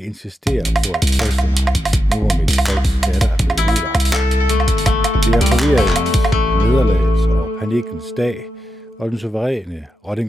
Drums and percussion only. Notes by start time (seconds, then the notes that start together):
0.47 kick, closed hi-hat, low woodblock
0.65 closed hi-hat
0.76 open hi-hat, low woodblock
0.83 closed hi-hat
0.94 low woodblock
1.02 closed hi-hat
1.07 closed hi-hat
1.12 open hi-hat
1.20 clap, low woodblock
1.25 closed hi-hat
1.31 open hi-hat
1.38 closed hi-hat, low woodblock
1.57 closed hi-hat
1.67 low woodblock
1.75 kick, closed hi-hat
1.85 open hi-hat, low woodblock
1.93 kick, closed hi-hat
2.12 closed hi-hat, low woodblock
2.30 closed hi-hat, low woodblock
2.48 closed hi-hat
2.51 closed hi-hat
2.53 closed hi-hat
2.56 closed hi-hat, open hi-hat, low woodblock
2.66 clap, closed hi-hat
2.77 low woodblock
2.85 kick, open hi-hat
3.03 closed hi-hat, low woodblock
3.13 open hi-hat
3.21 kick, closed hi-hat, low woodblock
3.39 kick, closed hi-hat
3.50 low woodblock
3.58 closed hi-hat
3.68 open hi-hat, low woodblock
3.76 closed hi-hat
3.95 closed hi-hat, low woodblock
4.00 closed hi-hat
4.05 open hi-hat
4.13 clap, closed hi-hat, low woodblock
4.31 closed hi-hat
4.49 closed hi-hat
4.60 low woodblock
4.68 kick, closed hi-hat
4.78 open hi-hat
4.86 kick, closed hi-hat, low woodblock
5.04 closed hi-hat, low woodblock
5.23 closed hi-hat
5.33 low woodblock
5.41 closed hi-hat
5.46 closed hi-hat
5.51 open hi-hat, low woodblock
5.59 clap, closed hi-hat
5.77 kick, open hi-hat, low woodblock
5.88 clap
5.96 closed hi-hat, low woodblock
6.06 open hi-hat
6.14 kick, closed hi-hat
6.24 low woodblock
6.32 kick